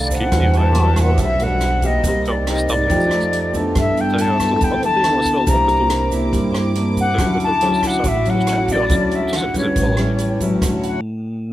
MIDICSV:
0, 0, Header, 1, 7, 480
1, 0, Start_track
1, 0, Key_signature, 2, "major"
1, 0, Tempo, 428878
1, 362, Time_signature, 4, 2, 24, 8
1, 12320, End_track
2, 0, Start_track
2, 0, Title_t, "Flute"
2, 0, Program_c, 0, 73
2, 0, Note_on_c, 0, 74, 70
2, 166, Note_on_c, 0, 78, 83
2, 183, Note_off_c, 0, 74, 0
2, 642, Note_on_c, 0, 81, 79
2, 659, Note_off_c, 0, 78, 0
2, 1126, Note_on_c, 0, 78, 75
2, 1142, Note_off_c, 0, 81, 0
2, 1343, Note_off_c, 0, 78, 0
2, 1368, Note_on_c, 0, 76, 83
2, 1603, Note_on_c, 0, 78, 86
2, 1620, Note_off_c, 0, 76, 0
2, 2085, Note_on_c, 0, 75, 80
2, 2102, Note_off_c, 0, 78, 0
2, 2543, Note_off_c, 0, 75, 0
2, 2567, Note_on_c, 0, 74, 67
2, 2791, Note_on_c, 0, 75, 78
2, 2808, Note_off_c, 0, 74, 0
2, 3039, Note_on_c, 0, 74, 85
2, 3056, Note_off_c, 0, 75, 0
2, 3981, Note_off_c, 0, 74, 0
2, 4240, Note_on_c, 0, 76, 91
2, 4485, Note_on_c, 0, 79, 78
2, 4502, Note_off_c, 0, 76, 0
2, 4715, Note_on_c, 0, 81, 83
2, 4732, Note_off_c, 0, 79, 0
2, 5193, Note_on_c, 0, 79, 90
2, 5210, Note_off_c, 0, 81, 0
2, 5418, Note_off_c, 0, 79, 0
2, 5429, Note_on_c, 0, 81, 98
2, 6144, Note_on_c, 0, 82, 93
2, 6161, Note_off_c, 0, 81, 0
2, 6854, Note_off_c, 0, 82, 0
2, 7839, Note_on_c, 0, 78, 90
2, 8269, Note_off_c, 0, 78, 0
2, 8325, Note_on_c, 0, 81, 84
2, 8807, Note_on_c, 0, 78, 82
2, 8824, Note_off_c, 0, 81, 0
2, 9047, Note_on_c, 0, 76, 81
2, 9064, Note_off_c, 0, 78, 0
2, 9288, Note_on_c, 0, 78, 94
2, 9305, Note_off_c, 0, 76, 0
2, 9763, Note_on_c, 0, 74, 85
2, 9780, Note_off_c, 0, 78, 0
2, 10244, Note_on_c, 0, 76, 70
2, 10261, Note_off_c, 0, 74, 0
2, 10476, Note_on_c, 0, 78, 77
2, 10493, Note_off_c, 0, 76, 0
2, 10700, Note_off_c, 0, 78, 0
2, 10725, Note_on_c, 0, 73, 62
2, 11619, Note_off_c, 0, 73, 0
2, 12156, Note_on_c, 0, 78, 78
2, 12320, Note_off_c, 0, 78, 0
2, 12320, End_track
3, 0, Start_track
3, 0, Title_t, "Vibraphone"
3, 0, Program_c, 1, 11
3, 0, Control_c, 1, 64, 127
3, 0, Note_on_c, 1, 77, 53
3, 128, Note_on_c, 1, 72, 48
3, 375, Control_c, 1, 64, 0
3, 385, Note_off_c, 1, 77, 0
3, 556, Control_c, 1, 64, 127
3, 571, Note_off_c, 1, 72, 0
3, 2282, Note_on_c, 1, 67, 35
3, 2296, Control_c, 1, 64, 0
3, 2495, Control_c, 1, 64, 127
3, 2766, Note_on_c, 1, 63, 37
3, 3258, Control_c, 1, 64, 0
3, 3392, Note_off_c, 1, 67, 0
3, 3439, Note_off_c, 1, 63, 0
3, 3479, Control_c, 1, 64, 127
3, 3974, Note_on_c, 1, 62, 34
3, 4217, Control_c, 1, 64, 0
3, 4383, Control_c, 1, 64, 127
3, 4415, Note_off_c, 1, 62, 0
3, 6123, Note_on_c, 1, 67, 41
3, 6134, Control_c, 1, 64, 0
3, 6355, Control_c, 1, 64, 127
3, 7233, Note_off_c, 1, 67, 0
3, 8056, Control_c, 1, 64, 0
3, 8242, Control_c, 1, 64, 127
3, 8994, Note_on_c, 1, 66, 39
3, 10109, Note_off_c, 1, 66, 0
3, 10679, Note_on_c, 1, 71, 39
3, 10938, Control_c, 1, 64, 0
3, 11128, Note_off_c, 1, 71, 0
3, 11128, Control_c, 1, 64, 127
3, 11900, Control_c, 1, 64, 0
3, 12089, Control_c, 1, 64, 127
3, 12129, Note_on_c, 1, 78, 55
3, 12320, Note_off_c, 1, 78, 0
3, 12320, End_track
4, 0, Start_track
4, 0, Title_t, "Violin section"
4, 0, Program_c, 2, 48
4, 0, Note_on_c, 2, 55, 69
4, 0, Note_on_c, 2, 57, 69
4, 0, Note_on_c, 2, 69, 66
4, 0, Note_on_c, 2, 74, 78
4, 337, Note_off_c, 2, 74, 0
4, 342, Note_off_c, 2, 69, 0
4, 364, Note_on_c, 2, 66, 67
4, 364, Note_on_c, 2, 76, 83
4, 2231, Note_off_c, 2, 57, 0
4, 2264, Note_off_c, 2, 66, 0
4, 2264, Note_off_c, 2, 76, 0
4, 2288, Note_on_c, 2, 60, 67
4, 2288, Note_on_c, 2, 63, 76
4, 2288, Note_on_c, 2, 70, 62
4, 3193, Note_off_c, 2, 55, 0
4, 3235, Note_off_c, 2, 60, 0
4, 3235, Note_off_c, 2, 70, 0
4, 3254, Note_on_c, 2, 65, 52
4, 3254, Note_on_c, 2, 67, 63
4, 3259, Note_on_c, 2, 57, 60
4, 4186, Note_off_c, 2, 63, 0
4, 4199, Note_off_c, 2, 65, 0
4, 4201, Note_off_c, 2, 57, 0
4, 4208, Note_on_c, 2, 69, 68
4, 4208, Note_on_c, 2, 76, 85
4, 4209, Note_on_c, 2, 59, 72
4, 6100, Note_off_c, 2, 67, 0
4, 6106, Note_off_c, 2, 76, 0
4, 6107, Note_off_c, 2, 59, 0
4, 6107, Note_off_c, 2, 69, 0
4, 6132, Note_on_c, 2, 64, 72
4, 6135, Note_on_c, 2, 60, 72
4, 6135, Note_on_c, 2, 86, 80
4, 6136, Note_on_c, 2, 70, 65
4, 8030, Note_off_c, 2, 60, 0
4, 8031, Note_off_c, 2, 70, 0
4, 8039, Note_on_c, 2, 57, 75
4, 8039, Note_on_c, 2, 66, 67
4, 10885, Note_off_c, 2, 86, 0
4, 10893, Note_off_c, 2, 57, 0
4, 10893, Note_off_c, 2, 66, 0
4, 10927, Note_on_c, 2, 73, 61
4, 10928, Note_on_c, 2, 57, 64
4, 10929, Note_on_c, 2, 67, 57
4, 11843, Note_off_c, 2, 64, 0
4, 11875, Note_off_c, 2, 73, 0
4, 11876, Note_off_c, 2, 57, 0
4, 11876, Note_off_c, 2, 67, 0
4, 11888, Note_on_c, 2, 76, 85
4, 11889, Note_on_c, 2, 73, 73
4, 11890, Note_on_c, 2, 64, 69
4, 11891, Note_on_c, 2, 66, 72
4, 12320, Note_off_c, 2, 64, 0
4, 12320, Note_off_c, 2, 66, 0
4, 12320, Note_off_c, 2, 73, 0
4, 12320, Note_off_c, 2, 76, 0
4, 12320, End_track
5, 0, Start_track
5, 0, Title_t, "Nylon-string guitar"
5, 0, Program_c, 3, 24
5, 0, Note_on_c, 3, 48, 45
5, 0, Note_on_c, 3, 51, 53
5, 0, Note_on_c, 3, 57, 49
5, 0, Note_on_c, 3, 62, 61
5, 320, Note_off_c, 3, 51, 0
5, 324, Note_off_c, 3, 57, 0
5, 325, Note_off_c, 3, 62, 0
5, 337, Note_off_c, 3, 48, 0
5, 355, Note_on_c, 3, 52, 57
5, 362, Note_on_c, 3, 55, 59
5, 369, Note_on_c, 3, 62, 53
5, 369, Note_on_c, 3, 66, 54
5, 670, Note_off_c, 3, 55, 0
5, 671, Note_off_c, 3, 62, 0
5, 674, Note_off_c, 3, 66, 0
5, 835, Note_on_c, 3, 55, 53
5, 842, Note_on_c, 3, 62, 46
5, 846, Note_on_c, 3, 66, 51
5, 1296, Note_off_c, 3, 52, 0
5, 1315, Note_off_c, 3, 55, 0
5, 1317, Note_on_c, 3, 47, 47
5, 1319, Note_off_c, 3, 62, 0
5, 1319, Note_off_c, 3, 66, 0
5, 1558, Note_on_c, 3, 55, 48
5, 1566, Note_on_c, 3, 62, 55
5, 1571, Note_on_c, 3, 66, 57
5, 2001, Note_off_c, 3, 55, 0
5, 2006, Note_off_c, 3, 62, 0
5, 2007, Note_off_c, 3, 66, 0
5, 2041, Note_on_c, 3, 58, 53
5, 2047, Note_on_c, 3, 63, 51
5, 2054, Note_on_c, 3, 67, 57
5, 2255, Note_off_c, 3, 47, 0
5, 2282, Note_on_c, 3, 48, 53
5, 2723, Note_off_c, 3, 58, 0
5, 2726, Note_off_c, 3, 63, 0
5, 2729, Note_off_c, 3, 67, 0
5, 2761, Note_on_c, 3, 58, 41
5, 2766, Note_on_c, 3, 63, 44
5, 2769, Note_on_c, 3, 67, 54
5, 3218, Note_off_c, 3, 48, 0
5, 3222, Note_off_c, 3, 58, 0
5, 3224, Note_off_c, 3, 63, 0
5, 3226, Note_off_c, 3, 67, 0
5, 3243, Note_on_c, 3, 53, 46
5, 3243, Note_on_c, 3, 57, 41
5, 3250, Note_on_c, 3, 63, 45
5, 3253, Note_on_c, 3, 67, 56
5, 3444, Note_off_c, 3, 57, 0
5, 3446, Note_off_c, 3, 63, 0
5, 3449, Note_off_c, 3, 67, 0
5, 3487, Note_on_c, 3, 57, 56
5, 3491, Note_on_c, 3, 63, 52
5, 3495, Note_on_c, 3, 67, 52
5, 3926, Note_off_c, 3, 57, 0
5, 3927, Note_off_c, 3, 63, 0
5, 3930, Note_off_c, 3, 67, 0
5, 3958, Note_on_c, 3, 59, 49
5, 3963, Note_on_c, 3, 64, 50
5, 3969, Note_on_c, 3, 69, 54
5, 4179, Note_off_c, 3, 53, 0
5, 4205, Note_on_c, 3, 55, 53
5, 4642, Note_off_c, 3, 59, 0
5, 4644, Note_off_c, 3, 64, 0
5, 4647, Note_off_c, 3, 69, 0
5, 4920, Note_on_c, 3, 59, 52
5, 4927, Note_on_c, 3, 64, 53
5, 4928, Note_on_c, 3, 69, 61
5, 5140, Note_off_c, 3, 55, 0
5, 5162, Note_on_c, 3, 50, 47
5, 5603, Note_off_c, 3, 59, 0
5, 5605, Note_off_c, 3, 64, 0
5, 5607, Note_off_c, 3, 69, 0
5, 5641, Note_on_c, 3, 59, 53
5, 5645, Note_on_c, 3, 64, 46
5, 5650, Note_on_c, 3, 69, 52
5, 6083, Note_off_c, 3, 59, 0
5, 6086, Note_off_c, 3, 64, 0
5, 6088, Note_off_c, 3, 69, 0
5, 6098, Note_off_c, 3, 50, 0
5, 6116, Note_on_c, 3, 48, 50
5, 6119, Note_on_c, 3, 58, 54
5, 6125, Note_on_c, 3, 64, 59
5, 6126, Note_on_c, 3, 62, 59
5, 6802, Note_off_c, 3, 58, 0
5, 6804, Note_off_c, 3, 62, 0
5, 6806, Note_off_c, 3, 64, 0
5, 6842, Note_on_c, 3, 58, 49
5, 6846, Note_on_c, 3, 62, 59
5, 6850, Note_on_c, 3, 64, 61
5, 7056, Note_off_c, 3, 48, 0
5, 7086, Note_on_c, 3, 55, 47
5, 7525, Note_off_c, 3, 58, 0
5, 7525, Note_off_c, 3, 62, 0
5, 7528, Note_off_c, 3, 64, 0
5, 7563, Note_on_c, 3, 58, 51
5, 7569, Note_on_c, 3, 62, 51
5, 7573, Note_on_c, 3, 64, 54
5, 7873, Note_off_c, 3, 58, 0
5, 7876, Note_off_c, 3, 62, 0
5, 7877, Note_off_c, 3, 64, 0
5, 8021, Note_off_c, 3, 55, 0
5, 8039, Note_on_c, 3, 50, 52
5, 8045, Note_on_c, 3, 54, 52
5, 8048, Note_on_c, 3, 61, 56
5, 8051, Note_on_c, 3, 64, 59
5, 8352, Note_off_c, 3, 54, 0
5, 8355, Note_off_c, 3, 61, 0
5, 8355, Note_off_c, 3, 64, 0
5, 8523, Note_on_c, 3, 54, 51
5, 8529, Note_on_c, 3, 61, 45
5, 8531, Note_on_c, 3, 64, 50
5, 8978, Note_off_c, 3, 50, 0
5, 8997, Note_on_c, 3, 45, 51
5, 9001, Note_off_c, 3, 54, 0
5, 9003, Note_off_c, 3, 61, 0
5, 9005, Note_off_c, 3, 64, 0
5, 9248, Note_on_c, 3, 54, 53
5, 9249, Note_on_c, 3, 61, 53
5, 9258, Note_on_c, 3, 64, 56
5, 9928, Note_off_c, 3, 54, 0
5, 9928, Note_off_c, 3, 61, 0
5, 9933, Note_off_c, 3, 64, 0
5, 9937, Note_off_c, 3, 45, 0
5, 9966, Note_on_c, 3, 50, 55
5, 9967, Note_on_c, 3, 54, 50
5, 9971, Note_on_c, 3, 61, 58
5, 9975, Note_on_c, 3, 64, 59
5, 10442, Note_off_c, 3, 54, 0
5, 10444, Note_off_c, 3, 61, 0
5, 10447, Note_off_c, 3, 64, 0
5, 10687, Note_on_c, 3, 55, 55
5, 10695, Note_on_c, 3, 61, 49
5, 10700, Note_on_c, 3, 64, 54
5, 10901, Note_off_c, 3, 50, 0
5, 10930, Note_on_c, 3, 45, 45
5, 11127, Note_off_c, 3, 55, 0
5, 11130, Note_off_c, 3, 61, 0
5, 11133, Note_off_c, 3, 64, 0
5, 11173, Note_on_c, 3, 55, 54
5, 11179, Note_on_c, 3, 61, 54
5, 11180, Note_on_c, 3, 64, 58
5, 11610, Note_off_c, 3, 55, 0
5, 11611, Note_off_c, 3, 61, 0
5, 11613, Note_off_c, 3, 64, 0
5, 11656, Note_on_c, 3, 54, 54
5, 11661, Note_on_c, 3, 64, 56
5, 11662, Note_on_c, 3, 61, 55
5, 11862, Note_off_c, 3, 45, 0
5, 11893, Note_on_c, 3, 50, 53
5, 12320, Note_off_c, 3, 50, 0
5, 12320, Note_off_c, 3, 54, 0
5, 12320, Note_off_c, 3, 61, 0
5, 12320, Note_off_c, 3, 64, 0
5, 12320, End_track
6, 0, Start_track
6, 0, Title_t, "Upright bass"
6, 0, Program_c, 4, 32
6, 0, Note_on_c, 4, 36, 81
6, 314, Note_off_c, 4, 36, 0
6, 357, Note_on_c, 4, 40, 98
6, 1275, Note_off_c, 4, 40, 0
6, 1319, Note_on_c, 4, 35, 81
6, 2236, Note_off_c, 4, 35, 0
6, 2278, Note_on_c, 4, 36, 90
6, 3195, Note_off_c, 4, 36, 0
6, 3242, Note_on_c, 4, 41, 77
6, 4157, Note_off_c, 4, 41, 0
6, 4203, Note_on_c, 4, 43, 85
6, 5118, Note_off_c, 4, 43, 0
6, 5158, Note_on_c, 4, 38, 88
6, 6076, Note_off_c, 4, 38, 0
6, 6119, Note_on_c, 4, 36, 88
6, 7036, Note_off_c, 4, 36, 0
6, 7080, Note_on_c, 4, 43, 84
6, 7997, Note_off_c, 4, 43, 0
6, 8037, Note_on_c, 4, 38, 90
6, 8956, Note_off_c, 4, 38, 0
6, 8994, Note_on_c, 4, 33, 84
6, 9914, Note_off_c, 4, 33, 0
6, 9957, Note_on_c, 4, 38, 91
6, 10876, Note_off_c, 4, 38, 0
6, 10921, Note_on_c, 4, 33, 79
6, 11837, Note_off_c, 4, 33, 0
6, 11882, Note_on_c, 4, 38, 94
6, 12320, Note_off_c, 4, 38, 0
6, 12320, End_track
7, 0, Start_track
7, 0, Title_t, "Drums"
7, 119, Note_on_c, 9, 36, 24
7, 123, Note_on_c, 9, 82, 55
7, 125, Note_on_c, 9, 42, 24
7, 231, Note_off_c, 9, 36, 0
7, 235, Note_off_c, 9, 82, 0
7, 237, Note_off_c, 9, 42, 0
7, 356, Note_on_c, 9, 37, 53
7, 356, Note_on_c, 9, 42, 40
7, 359, Note_on_c, 9, 36, 54
7, 361, Note_on_c, 9, 82, 56
7, 468, Note_off_c, 9, 37, 0
7, 468, Note_off_c, 9, 42, 0
7, 471, Note_off_c, 9, 36, 0
7, 473, Note_off_c, 9, 82, 0
7, 598, Note_on_c, 9, 42, 21
7, 608, Note_on_c, 9, 82, 22
7, 710, Note_off_c, 9, 42, 0
7, 720, Note_off_c, 9, 82, 0
7, 835, Note_on_c, 9, 42, 45
7, 947, Note_off_c, 9, 42, 0
7, 1076, Note_on_c, 9, 37, 54
7, 1076, Note_on_c, 9, 42, 26
7, 1077, Note_on_c, 9, 36, 21
7, 1086, Note_on_c, 9, 82, 53
7, 1188, Note_off_c, 9, 37, 0
7, 1188, Note_off_c, 9, 42, 0
7, 1189, Note_off_c, 9, 36, 0
7, 1198, Note_off_c, 9, 82, 0
7, 1316, Note_on_c, 9, 42, 41
7, 1318, Note_on_c, 9, 36, 56
7, 1327, Note_on_c, 9, 82, 57
7, 1428, Note_off_c, 9, 42, 0
7, 1430, Note_off_c, 9, 36, 0
7, 1439, Note_off_c, 9, 82, 0
7, 1562, Note_on_c, 9, 42, 27
7, 1564, Note_on_c, 9, 82, 25
7, 1674, Note_off_c, 9, 42, 0
7, 1676, Note_off_c, 9, 82, 0
7, 1799, Note_on_c, 9, 37, 51
7, 1799, Note_on_c, 9, 42, 41
7, 1801, Note_on_c, 9, 82, 53
7, 1911, Note_off_c, 9, 37, 0
7, 1911, Note_off_c, 9, 42, 0
7, 1913, Note_off_c, 9, 82, 0
7, 2039, Note_on_c, 9, 42, 26
7, 2040, Note_on_c, 9, 36, 24
7, 2045, Note_on_c, 9, 82, 58
7, 2151, Note_off_c, 9, 42, 0
7, 2152, Note_off_c, 9, 36, 0
7, 2157, Note_off_c, 9, 82, 0
7, 2280, Note_on_c, 9, 36, 57
7, 2282, Note_on_c, 9, 42, 41
7, 2287, Note_on_c, 9, 82, 60
7, 2392, Note_off_c, 9, 36, 0
7, 2394, Note_off_c, 9, 42, 0
7, 2399, Note_off_c, 9, 82, 0
7, 2522, Note_on_c, 9, 42, 23
7, 2527, Note_on_c, 9, 82, 23
7, 2634, Note_off_c, 9, 42, 0
7, 2639, Note_off_c, 9, 82, 0
7, 2765, Note_on_c, 9, 37, 53
7, 2765, Note_on_c, 9, 42, 42
7, 2876, Note_off_c, 9, 37, 0
7, 2876, Note_off_c, 9, 42, 0
7, 3002, Note_on_c, 9, 36, 21
7, 3006, Note_on_c, 9, 42, 23
7, 3011, Note_on_c, 9, 82, 55
7, 3114, Note_off_c, 9, 36, 0
7, 3118, Note_off_c, 9, 42, 0
7, 3123, Note_off_c, 9, 82, 0
7, 3241, Note_on_c, 9, 36, 51
7, 3242, Note_on_c, 9, 42, 35
7, 3251, Note_on_c, 9, 82, 54
7, 3353, Note_off_c, 9, 36, 0
7, 3354, Note_off_c, 9, 42, 0
7, 3363, Note_off_c, 9, 82, 0
7, 3479, Note_on_c, 9, 37, 54
7, 3479, Note_on_c, 9, 42, 23
7, 3488, Note_on_c, 9, 82, 23
7, 3591, Note_off_c, 9, 37, 0
7, 3591, Note_off_c, 9, 42, 0
7, 3600, Note_off_c, 9, 82, 0
7, 3725, Note_on_c, 9, 42, 37
7, 3837, Note_off_c, 9, 42, 0
7, 3962, Note_on_c, 9, 36, 22
7, 3963, Note_on_c, 9, 82, 57
7, 3966, Note_on_c, 9, 42, 23
7, 4074, Note_off_c, 9, 36, 0
7, 4074, Note_off_c, 9, 82, 0
7, 4078, Note_off_c, 9, 42, 0
7, 4201, Note_on_c, 9, 37, 54
7, 4201, Note_on_c, 9, 42, 39
7, 4203, Note_on_c, 9, 36, 48
7, 4208, Note_on_c, 9, 82, 56
7, 4313, Note_off_c, 9, 37, 0
7, 4313, Note_off_c, 9, 42, 0
7, 4315, Note_off_c, 9, 36, 0
7, 4320, Note_off_c, 9, 82, 0
7, 4445, Note_on_c, 9, 82, 23
7, 4446, Note_on_c, 9, 42, 23
7, 4557, Note_off_c, 9, 82, 0
7, 4558, Note_off_c, 9, 42, 0
7, 4681, Note_on_c, 9, 42, 42
7, 4688, Note_on_c, 9, 82, 49
7, 4793, Note_off_c, 9, 42, 0
7, 4800, Note_off_c, 9, 82, 0
7, 4922, Note_on_c, 9, 36, 19
7, 4922, Note_on_c, 9, 37, 54
7, 4922, Note_on_c, 9, 42, 23
7, 4926, Note_on_c, 9, 82, 59
7, 5034, Note_off_c, 9, 36, 0
7, 5034, Note_off_c, 9, 37, 0
7, 5034, Note_off_c, 9, 42, 0
7, 5038, Note_off_c, 9, 82, 0
7, 5157, Note_on_c, 9, 42, 38
7, 5161, Note_on_c, 9, 36, 48
7, 5164, Note_on_c, 9, 82, 57
7, 5269, Note_off_c, 9, 42, 0
7, 5273, Note_off_c, 9, 36, 0
7, 5276, Note_off_c, 9, 82, 0
7, 5401, Note_on_c, 9, 42, 27
7, 5409, Note_on_c, 9, 82, 24
7, 5513, Note_off_c, 9, 42, 0
7, 5521, Note_off_c, 9, 82, 0
7, 5639, Note_on_c, 9, 37, 53
7, 5639, Note_on_c, 9, 42, 43
7, 5751, Note_off_c, 9, 37, 0
7, 5751, Note_off_c, 9, 42, 0
7, 5878, Note_on_c, 9, 42, 27
7, 5880, Note_on_c, 9, 36, 22
7, 5886, Note_on_c, 9, 82, 65
7, 5990, Note_off_c, 9, 42, 0
7, 5992, Note_off_c, 9, 36, 0
7, 5998, Note_off_c, 9, 82, 0
7, 6122, Note_on_c, 9, 36, 54
7, 6122, Note_on_c, 9, 42, 42
7, 6124, Note_on_c, 9, 82, 60
7, 6234, Note_off_c, 9, 36, 0
7, 6234, Note_off_c, 9, 42, 0
7, 6236, Note_off_c, 9, 82, 0
7, 6364, Note_on_c, 9, 42, 24
7, 6369, Note_on_c, 9, 82, 23
7, 6476, Note_off_c, 9, 42, 0
7, 6481, Note_off_c, 9, 82, 0
7, 6601, Note_on_c, 9, 37, 58
7, 6601, Note_on_c, 9, 42, 43
7, 6713, Note_off_c, 9, 37, 0
7, 6713, Note_off_c, 9, 42, 0
7, 6843, Note_on_c, 9, 36, 21
7, 6846, Note_on_c, 9, 42, 25
7, 6846, Note_on_c, 9, 82, 53
7, 6955, Note_off_c, 9, 36, 0
7, 6958, Note_off_c, 9, 42, 0
7, 6958, Note_off_c, 9, 82, 0
7, 7083, Note_on_c, 9, 36, 51
7, 7086, Note_on_c, 9, 42, 35
7, 7092, Note_on_c, 9, 82, 52
7, 7195, Note_off_c, 9, 36, 0
7, 7197, Note_off_c, 9, 42, 0
7, 7204, Note_off_c, 9, 82, 0
7, 7324, Note_on_c, 9, 37, 59
7, 7324, Note_on_c, 9, 42, 25
7, 7332, Note_on_c, 9, 82, 26
7, 7436, Note_off_c, 9, 37, 0
7, 7436, Note_off_c, 9, 42, 0
7, 7444, Note_off_c, 9, 82, 0
7, 7559, Note_on_c, 9, 42, 36
7, 7671, Note_off_c, 9, 42, 0
7, 7800, Note_on_c, 9, 36, 22
7, 7801, Note_on_c, 9, 42, 23
7, 7805, Note_on_c, 9, 82, 59
7, 7912, Note_off_c, 9, 36, 0
7, 7913, Note_off_c, 9, 42, 0
7, 7917, Note_off_c, 9, 82, 0
7, 8039, Note_on_c, 9, 36, 59
7, 8039, Note_on_c, 9, 37, 51
7, 8039, Note_on_c, 9, 42, 37
7, 8051, Note_on_c, 9, 82, 59
7, 8151, Note_off_c, 9, 36, 0
7, 8151, Note_off_c, 9, 37, 0
7, 8151, Note_off_c, 9, 42, 0
7, 8163, Note_off_c, 9, 82, 0
7, 8280, Note_on_c, 9, 42, 24
7, 8288, Note_on_c, 9, 82, 22
7, 8392, Note_off_c, 9, 42, 0
7, 8400, Note_off_c, 9, 82, 0
7, 8515, Note_on_c, 9, 42, 43
7, 8627, Note_off_c, 9, 42, 0
7, 8758, Note_on_c, 9, 36, 22
7, 8760, Note_on_c, 9, 37, 51
7, 8760, Note_on_c, 9, 42, 22
7, 8767, Note_on_c, 9, 82, 57
7, 8870, Note_off_c, 9, 36, 0
7, 8872, Note_off_c, 9, 37, 0
7, 8872, Note_off_c, 9, 42, 0
7, 8879, Note_off_c, 9, 82, 0
7, 8997, Note_on_c, 9, 42, 37
7, 8998, Note_on_c, 9, 36, 51
7, 9004, Note_on_c, 9, 82, 51
7, 9109, Note_off_c, 9, 36, 0
7, 9109, Note_off_c, 9, 42, 0
7, 9116, Note_off_c, 9, 82, 0
7, 9237, Note_on_c, 9, 42, 23
7, 9245, Note_on_c, 9, 82, 23
7, 9349, Note_off_c, 9, 42, 0
7, 9357, Note_off_c, 9, 82, 0
7, 9478, Note_on_c, 9, 37, 51
7, 9478, Note_on_c, 9, 42, 39
7, 9485, Note_on_c, 9, 82, 48
7, 9590, Note_off_c, 9, 37, 0
7, 9590, Note_off_c, 9, 42, 0
7, 9597, Note_off_c, 9, 82, 0
7, 9717, Note_on_c, 9, 42, 25
7, 9718, Note_on_c, 9, 36, 23
7, 9727, Note_on_c, 9, 82, 63
7, 9829, Note_off_c, 9, 42, 0
7, 9830, Note_off_c, 9, 36, 0
7, 9839, Note_off_c, 9, 82, 0
7, 9954, Note_on_c, 9, 42, 38
7, 9958, Note_on_c, 9, 36, 53
7, 9968, Note_on_c, 9, 82, 59
7, 10066, Note_off_c, 9, 42, 0
7, 10070, Note_off_c, 9, 36, 0
7, 10080, Note_off_c, 9, 82, 0
7, 10199, Note_on_c, 9, 42, 25
7, 10213, Note_on_c, 9, 82, 24
7, 10311, Note_off_c, 9, 42, 0
7, 10325, Note_off_c, 9, 82, 0
7, 10440, Note_on_c, 9, 37, 55
7, 10440, Note_on_c, 9, 42, 48
7, 10551, Note_off_c, 9, 37, 0
7, 10551, Note_off_c, 9, 42, 0
7, 10679, Note_on_c, 9, 42, 25
7, 10681, Note_on_c, 9, 36, 23
7, 10693, Note_on_c, 9, 82, 59
7, 10791, Note_off_c, 9, 42, 0
7, 10793, Note_off_c, 9, 36, 0
7, 10805, Note_off_c, 9, 82, 0
7, 10921, Note_on_c, 9, 42, 40
7, 10922, Note_on_c, 9, 36, 52
7, 10935, Note_on_c, 9, 82, 58
7, 11033, Note_off_c, 9, 42, 0
7, 11034, Note_off_c, 9, 36, 0
7, 11047, Note_off_c, 9, 82, 0
7, 11157, Note_on_c, 9, 37, 51
7, 11157, Note_on_c, 9, 42, 24
7, 11173, Note_on_c, 9, 82, 23
7, 11269, Note_off_c, 9, 37, 0
7, 11269, Note_off_c, 9, 42, 0
7, 11285, Note_off_c, 9, 82, 0
7, 11398, Note_on_c, 9, 42, 34
7, 11412, Note_on_c, 9, 82, 52
7, 11510, Note_off_c, 9, 42, 0
7, 11524, Note_off_c, 9, 82, 0
7, 11643, Note_on_c, 9, 36, 22
7, 11644, Note_on_c, 9, 42, 25
7, 11653, Note_on_c, 9, 82, 61
7, 11755, Note_off_c, 9, 36, 0
7, 11756, Note_off_c, 9, 42, 0
7, 11765, Note_off_c, 9, 82, 0
7, 11884, Note_on_c, 9, 36, 58
7, 11884, Note_on_c, 9, 37, 51
7, 11884, Note_on_c, 9, 42, 42
7, 11896, Note_on_c, 9, 82, 61
7, 11996, Note_off_c, 9, 36, 0
7, 11996, Note_off_c, 9, 37, 0
7, 11996, Note_off_c, 9, 42, 0
7, 12008, Note_off_c, 9, 82, 0
7, 12125, Note_on_c, 9, 42, 23
7, 12136, Note_on_c, 9, 82, 22
7, 12237, Note_off_c, 9, 42, 0
7, 12248, Note_off_c, 9, 82, 0
7, 12320, End_track
0, 0, End_of_file